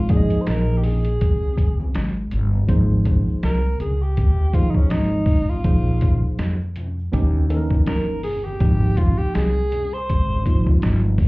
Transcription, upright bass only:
Already playing: G#1
0.31 muted upright bass stroke
0.47 A#1
1.22 C2
1.95 G#1
2.32 G1
2.69 G#1
3.28 muted upright bass stroke
3.43 C2
3.80 C#2
4.18 D#2
4.91 G#1
5.65 A#1
6.24 muted upright bass stroke
6.39 F2
7.14 D#2
7.87 G1
8.61 G#1
9.20 muted upright bass stroke
9.35 C2
10.10 G#1
10.83 G1

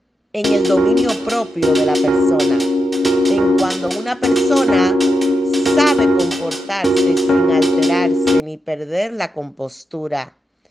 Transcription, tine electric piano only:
0.44 C#4 F4 F#4 A#4
0.77 C#4 F4 F#4 A#4
1.63 C#4 F4 F#4 A#4
2.08 C#4 F4 F#4 A#4
3.05 C#4 F4 F#4 A#4
3.38 C#4 F4 F#4 A#4
4.23 C#4 F4 F#4 A#4
4.68 C#4 F4 F#4 A#4
5.66 C#4 F4 F#4 A#4
5.98 C#4 F4 F#4 A#4
6.84 C#4 F4 F#4 A#4
7.29 C#4 F4 F#4 A#4
8.27 C#4 F4 F#4 A#4

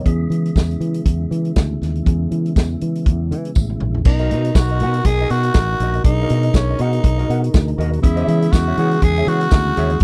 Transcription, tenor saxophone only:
4.06 D#4
4.56 F#4
5.06 G#4
5.31 F#4
6.05 D#4
6.56 C#4
6.81 D#4
8.03 E4
8.52 F#4
9.03 G#4
9.28 F#4

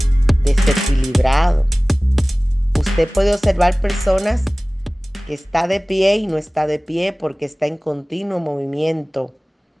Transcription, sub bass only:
0.01 F1
0.86 F1
1.15 F1
1.61 D#1
1.72 F1
2.01 C2
2.29 F1
3.15 F1
3.43 F1
3.90 D#1
4.01 F1
4.29 C2
4.58 F1
5.43 F1
5.72 F1
6.18 D#1
6.29 F1
6.58 C2
6.86 F1
7.90 F1

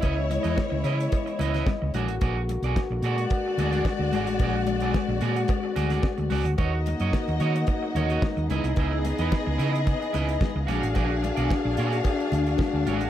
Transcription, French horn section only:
Already playing: C#3 E3 B3 D#5
1.94 D3 G#3 A#3 F#4
4.14 C4
6.59 C#3 F#3 A#3 D#4
8.48 E3 B3
10.69 D3 G#3 A#3 F#4

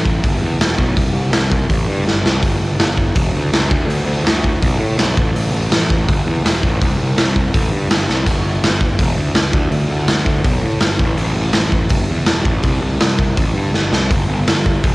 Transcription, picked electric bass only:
Already playing: A1
0.23 G1
0.41 E2
0.59 E1
0.78 B1
0.96 C2
1.14 C2
1.32 C2
1.69 A1
1.88 G2
2.06 G1
2.23 C2
2.43 G1
2.60 G1
2.78 G1
3.16 E1
3.33 D2
3.52 C#2
3.71 D2
3.87 D2
4.05 D2
4.24 D2
4.62 B1
4.79 A2
4.97 B1
5.17 A1
5.35 A1
5.52 A1
5.71 A1
6.08 G1
6.26 E2
6.44 E1
6.63 A1
6.81 C2
6.99 C2
7.18 C2
7.54 A1
7.71 G2
7.89 G1
8.09 C2
8.26 G1
8.44 G1
8.63 G1
8.99 E1
9.17 D2
9.35 C#2
9.53 D2
9.71 D2
9.90 D2
10.09 D2
10.44 B1
10.62 A2
10.81 G1
10.99 A1
11.17 A1
11.35 A1
11.53 A1
11.90 G1
12.09 E2
12.28 E1
12.45 A1
12.64 C2
12.82 C2
13.01 C2
13.38 A1
13.54 G2
13.73 G1
13.92 C2
14.11 G1
14.29 G1
14.48 G1
14.84 E1

